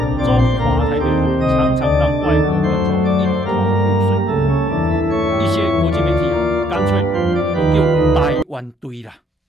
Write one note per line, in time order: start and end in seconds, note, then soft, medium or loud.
0.00 0.15 C2 medium
0.00 0.15 C3 medium
0.18 0.44 A#1 medium
0.18 0.44 A#2 medium
0.18 0.44 C4 medium
0.18 0.36 D5 medium
0.39 0.56 C5 loud
0.59 0.85 D2 medium
0.59 0.85 D3 medium
0.59 0.85 A#3 medium
0.59 0.77 A#4 medium
0.80 0.97 A4 medium
1.00 1.25 D#2 medium
1.00 1.25 D#3 medium
1.00 1.70 C4 medium
1.00 1.25 G4 medium
1.41 1.66 C2 medium
1.41 1.66 C3 medium
1.41 1.66 D#5 medium
1.81 2.07 D2 medium
1.81 2.07 D3 medium
1.81 2.52 D4 medium
1.81 2.07 D5 loud
2.22 2.40 D#2 medium
2.22 2.40 D#3 medium
2.22 2.48 A4 medium
2.43 3.31 F#2 medium
2.43 3.31 F#3 medium
2.64 3.34 A3 medium
2.64 2.89 C5 medium
3.05 3.22 D5 medium
3.25 3.43 C5 medium
3.46 4.17 G2 medium
3.46 4.17 G3 medium
3.46 4.17 A#3 medium
3.46 4.17 A#4 medium
4.28 4.54 C#2 medium
4.28 4.54 C#3 medium
4.28 4.46 A3 medium
4.28 4.99 A4 medium
4.49 4.67 C#4 medium
4.70 4.95 E2 medium
4.70 4.95 E3 medium
4.70 4.87 D4 medium
4.91 5.78 E4 medium
5.11 5.28 A3 medium
5.11 5.81 C#5 medium
5.31 5.49 G2 medium
5.31 5.49 G3 medium
5.51 5.69 F2 medium
5.51 5.69 F3 medium
5.71 5.89 E2 medium
5.71 5.89 E3 medium
5.92 6.17 D2 medium
5.92 6.17 D3 medium
5.92 6.62 F4 medium
5.92 6.62 D5 medium
6.33 6.58 A#3 medium
6.73 6.99 G2 medium
6.73 6.99 G3 medium
6.73 6.99 D4 medium
6.73 6.99 B4 medium
7.14 7.40 F2 medium
7.14 7.40 F3 medium
7.14 7.40 F4 medium
7.14 7.32 C5 medium
7.35 7.53 D5 medium
7.54 7.80 D#2 medium
7.54 7.80 D#3 medium
7.54 7.73 G4 medium
7.54 8.25 B4 medium
7.76 7.93 F4 medium
7.96 8.21 D2 medium
7.96 8.21 D3 medium
7.96 8.13 D#4 medium
8.16 8.34 D4 medium
8.36 8.42 D#2 medium
8.36 8.42 D#3 medium
8.36 8.42 C4 medium
8.36 8.42 C5 medium